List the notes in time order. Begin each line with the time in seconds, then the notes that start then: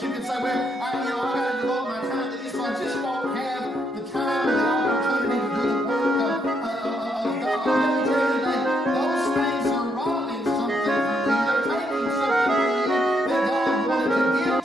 0.02 C#4 F#4 A#4 D#5
0.09 D#5
0.24 F#5
0.42 C#4 F#4 A#4 F#5
0.54 C#4 F#4 A#4
0.83 F5
0.93 C#4 F#4 A#4
1.03 A#4
1.23 C#4 F#4 B4
1.34 C#4 F#4 B4
1.63 C#4 F#4 B4
1.84 D#5
1.92 D#5
2.01 C#4 F#4 B4 D#5
2.08 D#5
2.13 C#4 F#4 B4 D#5
2.23 D#5
2.30 D#5
2.38 D#5
2.45 D#5
2.52 C#4 F#4 G#4 D#5
2.63 C#5
2.83 C#4 F#4 G#4 B4
2.94 C#4 F#4 G#4
3.04 A#4
3.24 C#4 F#4 G#4 A#4
3.44 G#4
3.53 G#4
3.60 C#4 F4 G#4
3.69 G#4
3.75 C#4 F4 G#4
3.84 G#4
3.92 G#4
4.14 C#4 F4 G#4
4.25 F4 C#5
4.44 C#4 D#4 F4 G#4 B4
4.54 C#4 F4 G#4
4.85 C#4 F4 G#4 A#4
5.24 B3 C#4 F4 G#4
5.28 G#4
5.47 C#4 G#4
5.64 C#4 F4 G#4
5.88 C#4 A#4
6.05 C#4 F#4 A#4
6.14 C#4 F#4 A#4
6.28 E4 C#5
6.44 C#4 F#4 G#4 A#4 E5
6.54 E5
6.62 E5
6.68 E5
6.75 E5
6.83 C#4 F#4 A#4 E5
6.91 E5
6.98 E5
7.05 E5
7.14 E5
7.25 C#4 F#4 A#4
7.45 G#4 D#5
7.65 C4 D#4 G#4 C5
7.76 C4 D#4 G#4
8.05 C4 C#4 D#4 G#4 A#4
8.46 C4 D#4 F4 G#4
8.64 D#4 C5
8.85 C4 D#4 F4 C#5
9.25 C#4 F4 G#4
9.36 C#4 F4 G#4
9.65 C#4 F4 G#4
10.06 C#4 F4 G#4
10.46 C#4 F4 G#4
10.68 G#4 D#5
10.86 C#4 D#4 F4 G#4 C#5
10.96 C#4 D#4 G#4
11.26 C#4 D#4 G#4 A#4
11.65 B3 C#4 D#4 G#4
11.70 G#4
11.89 C#4 G#4
12.06 C#4 D#4 G#4
12.28 A#4 F#5
12.46 C#4 F#4 G#4 A#4 E5
12.57 C#4 F#4 A#4
12.86 C#4 F#4 A#4
12.90 D#5
13.26 C#4 E4 F#4 A#4
13.31 C#5
13.50 E4 C#5
13.66 C#4 F#4 A#4
13.88 D#4 C5
14.06 C4 C#4 D#4 G#4 A#4
14.16 C4 D#4 G#4
14.46 C4 D#4 F4 G#4